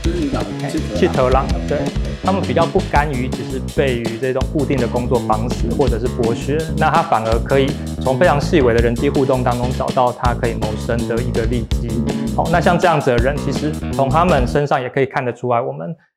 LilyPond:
<<
  \new Staff \with { instrumentName = "Fingered electric bass" } { \clef bass \time 4/4 \key b \mixolydian \tempo 4 = 164 cis,8 r16 gis,,16 r16 cis8 r16 cis,16 r16 e,8 r16 b,,8 cis,16 | e,8. cis16 r16 cis,8 r16 fis,4 cis16 r16 gis,,16 r16 | cis,16 r16 cis,8 cis8 b,,8 r16 cis,8 r4 r16 | a,,8 a,,8 cis,8. cis,16 a,8 a,,8 fis,,8 e,16 r16 |
cis,16 r16 cis,8 cis8 b,,8 r16 cis,8 r4 r16 | b,,8 b,,8 dis,8. dis,16 b,8 b,,8 a,,8 b,,16 r16 | cis,16 r16 cis,8 cis8 b,,8 r16 cis,8 r4 r16 | a,,8 a,,8 cis,8. cis,16 a,8 a,,8 fis,,8 c,16 r16 |
cis,16 r16 cis,8 cis8 b,,8 r16 cis,8 r4 r16 | b,,8 b,,8 dis,8. dis,16 b,8 b,,8 cis,8 dis,8 | }
  \new DrumStaff \with { instrumentName = "Drums" } \drummode { \time 4/4 <bd cymr>16 sn16 cymr16 sn16 <cymr sn>8 cymr8 cymr8 cymr8 <cymr sn>8 <bd cymr>8 | <bd cymr>8 cymr8 <cymr sn>16 bd16 cymr8 sn8 sn8 sn8 sn8 | <hh bd>8 hh8 <hh sn>16 sn16 hh8 hh8 hh8 <hh sn>8 hh8 | <hh bd>8 hh8 <hh sn>8 hh8 hh8 hh8 <hh sn>16 bd16 hh16 sn16 |
<hh bd>8 hh8 <hh sn>8 hh8 hh8 hh8 <hh sn>8 hh16 sn16 | <hh bd>8 hh8 <hh sn>8 hh8 hh8 hh8 tommh8 tomfh8 | <hh bd>8 hh8 <hh sn>16 sn16 hh8 hh16 sn16 <hh sn>8 <hh sn>8 hh8 | <hh bd>8 hh8 <hh sn>8 hh8 hh8 hh8 <hh sn>16 bd16 hh8 |
<hh bd>8 hh8 <hh sn>8 hh8 hh8 hh8 <hh sn>8 hh8 | <hh bd>8 hh8 <hh sn>8 hh8 hh8 hh8 <hh sn>16 bd16 hh8 | }
>>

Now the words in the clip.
就是你讲的七头狼，对他们比较不甘于只是被于这种固定的工作绑死，或者是剥削。嗯、那他反而可以从非常细微的人际互动当中找到他可以谋生的一个利基。嗯、好，那像这样子的人，其实从他们身上也可以看得出来，我们。